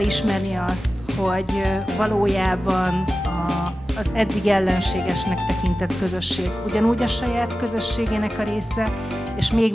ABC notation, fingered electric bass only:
X:1
M:4/4
L:1/8
Q:"Swing" 1/4=150
K:Bb
V:1 name="Fingered electric bass" clef=bass
B,,, G,,, A,,,2 B,,, A,,, G,,, F,,, | G,,, F,,, A,,,2 =B,,,2 D,,2 | C,, D,, C,,2 C,,2 F,,, G,,, | F,,, C,, A,,,2 G,,,2 F,,,2 |
B,,, E,, D,,2 F,,2 F,,, G,,, | F,,, G,,, A,,,2 G,,,2 C,, D,, |]